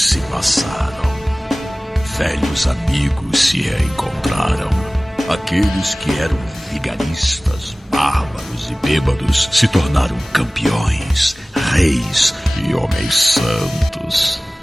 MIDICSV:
0, 0, Header, 1, 2, 480
1, 0, Start_track
1, 0, Tempo, 459418
1, 117, Time_signature, 4, 2, 24, 8
1, 7797, Tempo, 453515
1, 14602, End_track
2, 0, Start_track
2, 0, Title_t, "Drums"
2, 116, Note_on_c, 9, 46, 45
2, 122, Note_on_c, 9, 36, 99
2, 221, Note_off_c, 9, 46, 0
2, 226, Note_off_c, 9, 36, 0
2, 594, Note_on_c, 9, 46, 43
2, 598, Note_on_c, 9, 38, 88
2, 698, Note_off_c, 9, 46, 0
2, 702, Note_off_c, 9, 38, 0
2, 841, Note_on_c, 9, 36, 72
2, 946, Note_off_c, 9, 36, 0
2, 1085, Note_on_c, 9, 36, 105
2, 1090, Note_on_c, 9, 46, 46
2, 1190, Note_off_c, 9, 36, 0
2, 1195, Note_off_c, 9, 46, 0
2, 1327, Note_on_c, 9, 36, 72
2, 1432, Note_off_c, 9, 36, 0
2, 1572, Note_on_c, 9, 46, 47
2, 1577, Note_on_c, 9, 38, 101
2, 1677, Note_off_c, 9, 46, 0
2, 1681, Note_off_c, 9, 38, 0
2, 2047, Note_on_c, 9, 36, 98
2, 2049, Note_on_c, 9, 46, 41
2, 2152, Note_off_c, 9, 36, 0
2, 2153, Note_off_c, 9, 46, 0
2, 2534, Note_on_c, 9, 46, 42
2, 2538, Note_on_c, 9, 38, 92
2, 2638, Note_off_c, 9, 46, 0
2, 2643, Note_off_c, 9, 38, 0
2, 2767, Note_on_c, 9, 36, 69
2, 2871, Note_off_c, 9, 36, 0
2, 3004, Note_on_c, 9, 46, 50
2, 3007, Note_on_c, 9, 36, 99
2, 3108, Note_off_c, 9, 46, 0
2, 3111, Note_off_c, 9, 36, 0
2, 3248, Note_on_c, 9, 36, 71
2, 3353, Note_off_c, 9, 36, 0
2, 3481, Note_on_c, 9, 46, 46
2, 3485, Note_on_c, 9, 38, 97
2, 3585, Note_off_c, 9, 46, 0
2, 3590, Note_off_c, 9, 38, 0
2, 3965, Note_on_c, 9, 46, 49
2, 3967, Note_on_c, 9, 36, 92
2, 4069, Note_off_c, 9, 46, 0
2, 4071, Note_off_c, 9, 36, 0
2, 4442, Note_on_c, 9, 46, 48
2, 4446, Note_on_c, 9, 38, 89
2, 4547, Note_off_c, 9, 46, 0
2, 4551, Note_off_c, 9, 38, 0
2, 4687, Note_on_c, 9, 36, 74
2, 4791, Note_off_c, 9, 36, 0
2, 4930, Note_on_c, 9, 36, 109
2, 4931, Note_on_c, 9, 46, 46
2, 5035, Note_off_c, 9, 36, 0
2, 5035, Note_off_c, 9, 46, 0
2, 5171, Note_on_c, 9, 36, 68
2, 5275, Note_off_c, 9, 36, 0
2, 5416, Note_on_c, 9, 46, 49
2, 5420, Note_on_c, 9, 38, 101
2, 5520, Note_off_c, 9, 46, 0
2, 5524, Note_off_c, 9, 38, 0
2, 5882, Note_on_c, 9, 49, 89
2, 5885, Note_on_c, 9, 36, 101
2, 5986, Note_off_c, 9, 49, 0
2, 5990, Note_off_c, 9, 36, 0
2, 6360, Note_on_c, 9, 46, 49
2, 6364, Note_on_c, 9, 38, 95
2, 6465, Note_off_c, 9, 46, 0
2, 6469, Note_off_c, 9, 38, 0
2, 6601, Note_on_c, 9, 36, 77
2, 6705, Note_off_c, 9, 36, 0
2, 6837, Note_on_c, 9, 46, 52
2, 6942, Note_off_c, 9, 46, 0
2, 7310, Note_on_c, 9, 46, 48
2, 7314, Note_on_c, 9, 38, 98
2, 7415, Note_off_c, 9, 46, 0
2, 7419, Note_off_c, 9, 38, 0
2, 7555, Note_on_c, 9, 36, 80
2, 7660, Note_off_c, 9, 36, 0
2, 7796, Note_on_c, 9, 36, 99
2, 7804, Note_on_c, 9, 46, 55
2, 7902, Note_off_c, 9, 36, 0
2, 7910, Note_off_c, 9, 46, 0
2, 8291, Note_on_c, 9, 46, 52
2, 8295, Note_on_c, 9, 38, 106
2, 8397, Note_off_c, 9, 46, 0
2, 8401, Note_off_c, 9, 38, 0
2, 8520, Note_on_c, 9, 36, 80
2, 8626, Note_off_c, 9, 36, 0
2, 8768, Note_on_c, 9, 46, 58
2, 8874, Note_off_c, 9, 46, 0
2, 9248, Note_on_c, 9, 46, 49
2, 9252, Note_on_c, 9, 38, 106
2, 9353, Note_off_c, 9, 46, 0
2, 9358, Note_off_c, 9, 38, 0
2, 9481, Note_on_c, 9, 36, 84
2, 9587, Note_off_c, 9, 36, 0
2, 9725, Note_on_c, 9, 36, 109
2, 9733, Note_on_c, 9, 46, 48
2, 9831, Note_off_c, 9, 36, 0
2, 9839, Note_off_c, 9, 46, 0
2, 10210, Note_on_c, 9, 46, 45
2, 10214, Note_on_c, 9, 38, 99
2, 10316, Note_off_c, 9, 46, 0
2, 10320, Note_off_c, 9, 38, 0
2, 10447, Note_on_c, 9, 36, 81
2, 10553, Note_off_c, 9, 36, 0
2, 10689, Note_on_c, 9, 46, 51
2, 10795, Note_off_c, 9, 46, 0
2, 11171, Note_on_c, 9, 46, 50
2, 11175, Note_on_c, 9, 38, 94
2, 11277, Note_off_c, 9, 46, 0
2, 11281, Note_off_c, 9, 38, 0
2, 11410, Note_on_c, 9, 36, 87
2, 11516, Note_off_c, 9, 36, 0
2, 11536, Note_on_c, 9, 38, 29
2, 11642, Note_off_c, 9, 38, 0
2, 11646, Note_on_c, 9, 46, 56
2, 11649, Note_on_c, 9, 36, 103
2, 11752, Note_off_c, 9, 46, 0
2, 11755, Note_off_c, 9, 36, 0
2, 12133, Note_on_c, 9, 46, 47
2, 12137, Note_on_c, 9, 38, 89
2, 12239, Note_off_c, 9, 46, 0
2, 12243, Note_off_c, 9, 38, 0
2, 12370, Note_on_c, 9, 36, 80
2, 12476, Note_off_c, 9, 36, 0
2, 12620, Note_on_c, 9, 46, 54
2, 12726, Note_off_c, 9, 46, 0
2, 13087, Note_on_c, 9, 36, 99
2, 13087, Note_on_c, 9, 49, 92
2, 13193, Note_off_c, 9, 36, 0
2, 13193, Note_off_c, 9, 49, 0
2, 13566, Note_on_c, 9, 36, 117
2, 13568, Note_on_c, 9, 49, 118
2, 13672, Note_off_c, 9, 36, 0
2, 13674, Note_off_c, 9, 49, 0
2, 13804, Note_on_c, 9, 54, 81
2, 13816, Note_on_c, 9, 46, 62
2, 13910, Note_off_c, 9, 54, 0
2, 13922, Note_off_c, 9, 46, 0
2, 13928, Note_on_c, 9, 54, 33
2, 14034, Note_off_c, 9, 54, 0
2, 14037, Note_on_c, 9, 54, 101
2, 14040, Note_on_c, 9, 46, 73
2, 14044, Note_on_c, 9, 38, 104
2, 14143, Note_off_c, 9, 54, 0
2, 14146, Note_off_c, 9, 46, 0
2, 14150, Note_off_c, 9, 38, 0
2, 14169, Note_on_c, 9, 54, 75
2, 14275, Note_off_c, 9, 54, 0
2, 14282, Note_on_c, 9, 46, 59
2, 14388, Note_off_c, 9, 46, 0
2, 14519, Note_on_c, 9, 46, 71
2, 14524, Note_on_c, 9, 36, 113
2, 14602, Note_off_c, 9, 36, 0
2, 14602, Note_off_c, 9, 46, 0
2, 14602, End_track
0, 0, End_of_file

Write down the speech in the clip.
se passaram. Velhos amigos se reencontraram. Aqueles que eram vigaristas, bárbaros e bêbados se tornaram campeões, reis e homens santos.